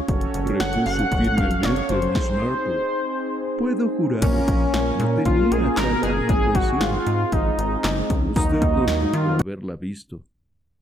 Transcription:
0.08 F#1 C#4 F#4 A4 C#5, kick, closed hi-hat
0.21 closed hi-hat
0.34 F#1, closed hi-hat
0.47 closed hi-hat
0.60 F#1 F#5, snare, closed hi-hat
0.73 closed hi-hat
0.86 F#1 F#5, open hi-hat
0.99 closed hi-hat
1.12 F#1, kick, closed hi-hat
1.24 closed hi-hat
1.37 F1 F5, kick, closed hi-hat
1.51 closed hi-hat
1.63 F#1 C#5, snare, closed hi-hat
1.76 closed hi-hat
1.89 F#1 C5, closed hi-hat
2.02 closed hi-hat
2.15 C4 D#4 G#4 C5, kick, snare
4.22 A#1 A#3 C#4 F4 A#4, kick, closed hi-hat, crash
4.48 A#1, kick, closed hi-hat
4.74 A#1, snare, closed hi-hat
5.00 A#2, closed hi-hat
5.25 A#1 F4, kick, closed hi-hat
5.51 A#1 G#4, closed hi-hat
5.77 G#1 A#4, snare, clap, closed hi-hat
6.03 F#1 G#4, closed hi-hat
6.29 G#1 G#3 C4 D#4 G#4, kick, closed hi-hat
6.55 G#1 F#4, kick, closed hi-hat
6.81 G#1 F4, snare, closed hi-hat
7.07 G#2, closed hi-hat
7.32 G#1 D#4, kick, closed hi-hat
7.58 G#1, closed hi-hat
7.84 F#1, snare, clap, closed hi-hat
8.10 C#2, kick, closed hi-hat
8.36 D#2 F#3 A#3 D#4 F#4, kick, closed hi-hat
8.62 D#2, kick, closed hi-hat
8.87 D#2, snare, closed hi-hat
9.13 D#3 F4, closed hi-hat

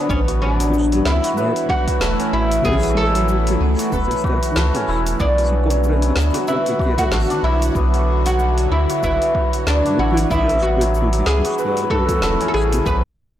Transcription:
Already playing: F#3 A3 D4 E4 F#4 B4
0.09 A1 E3 A3 B3 C#4 E4, kick, cabasa
0.28 F#4, open hi-hat, cabasa
0.42 C#4
0.53 D4
0.60 F#3, open hi-hat, cabasa
0.74 cabasa
0.92 F#3, open hi-hat, cabasa
1.05 C#2 E4, snare
1.24 F#4, open hi-hat, cabasa
1.37 B4, cabasa
1.56 open hi-hat, cabasa
1.69 F#4, kick
1.88 kick, open hi-hat, cabasa
2.01 E1 A3, snare, cabasa
2.20 C#4, open hi-hat, cabasa
2.33 A1 E4
2.51 open hi-hat, cabasa
2.65 A1 B3 G#4, kick, cabasa
2.83 F#4, open hi-hat, cabasa
2.97 A4
3.15 F#3, open hi-hat, cabasa
3.28 cabasa
3.47 F#3, open hi-hat, cabasa
3.61 C#2
3.79 F#4, open hi-hat, cabasa
3.92 E1 B4, kick, cabasa
4.11 open hi-hat, cabasa
4.24 F#4, kick
4.43 open hi-hat, cabasa
4.56 C#2 A3, snare, cabasa
4.75 C#4, open hi-hat, cabasa
4.88 E1 E4
5.07 open hi-hat, cabasa
5.20 B1 D3 B3 D4 F#4, kick, cabasa
5.38 F#4, open hi-hat, cabasa
5.70 F#3, open hi-hat, cabasa
5.84 cabasa
6.02 F#3, open hi-hat, cabasa
6.16 D2, snare
6.34 F#4, open hi-hat, cabasa
6.48 E4 B4, cabasa
6.66 open hi-hat, cabasa
6.79 F#4, kick
6.98 F#4, kick, open hi-hat, cabasa
7.12 A1 A3, snare, cabasa
7.30 D4, open hi-hat, cabasa
7.43 B1 E4
7.62 open hi-hat, cabasa
7.75 B1 B3 C#5, kick, cabasa
7.94 F#4, open hi-hat, cabasa
8.26 F#3 F#4, open hi-hat, cabasa
8.39 cabasa
8.58 F#3, open hi-hat, cabasa
8.71 D2 E4
8.90 F#4, open hi-hat, cabasa
9.03 F#1 E4 B4, kick, cabasa
9.22 open hi-hat, cabasa
9.35 F#4, kick
9.53 open hi-hat, cabasa
9.67 D2 A3 D4, snare, cabasa
9.86 D4, open hi-hat, cabasa
9.99 A1 E4 F#4
10.17 open hi-hat, cabasa
10.30 A1 E3 A3 B3 E4, kick, cabasa
10.49 F#4, open hi-hat, cabasa
10.62 F#4
10.81 F#3, open hi-hat, cabasa
10.94 cabasa
11.13 F#3, open hi-hat, cabasa
11.26 C#2 G#4, snare
11.45 F#4, open hi-hat, cabasa
11.58 B4, cabasa
11.77 open hi-hat, cabasa
11.90 F#4 A4, kick
12.09 kick, open hi-hat, cabasa
12.22 E1 A3, snare, cabasa
12.41 C#4, open hi-hat, cabasa
12.48 A4
12.54 A1 E4 G#4
12.73 open hi-hat, cabasa
12.86 A1 B3 F#4 B4, kick, cabasa

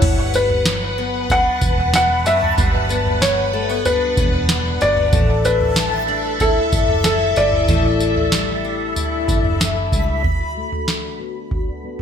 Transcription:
Already playing: G3 D4 C#5 F#5
0.01 G1 B4, kick, floor tom, crash, tambourine
0.32 B3 B4 A5, tambourine
0.50 floor tom
0.66 F#3, snare, tambourine
0.98 B3
1.30 D4 F#5, kick, floor tom, tambourine
1.61 E1 B3, kick, tambourine
1.78 floor tom
1.93 D4 F#5, snare, tambourine
2.25 F#1 F#3 E5, tambourine
2.43 floor tom
2.58 G1 G2, kick, floor tom, tambourine
2.89 B3, tambourine
3.06 floor tom
3.21 F#3 C#5, snare, tambourine
3.53 A3
3.69 B3
3.85 D4 B4, floor tom, tambourine
4.17 E1 B3 A5, kick, tambourine
4.33 floor tom
4.49 D4, snare, tambourine
4.81 G1 F#3 D5, tambourine
4.97 floor tom
5.13 A1 A2 A4 E5, kick, floor tom, tambourine
5.44 D4 B4, tambourine
5.60 floor tom
5.76 G3, snare, tambourine
6.08 D4
6.40 E4 A4, kick, floor tom, tambourine
6.72 F#1 D4, kick, tambourine
6.89 floor tom
7.04 E4 A4, snare, tambourine
7.36 G1 G3 D5, tambourine
7.53 floor tom
7.68 A1 A2, kick, floor tom, tambourine
8.00 D4, tambourine
8.16 floor tom
8.32 G3 B5, snare, tambourine
8.65 D4
8.96 E4, floor tom, tambourine
9.28 F#1 D4, kick, tambourine
9.45 floor tom
9.60 E4, snare, tambourine
9.92 C#2 G3, kick, tambourine
10.23 D3 F#4 D5 A5 B5, kick, floor tom
10.56 A3
10.72 floor tom
10.87 F#4, snare
11.19 B3
11.51 A3, kick, floor tom
11.83 B3

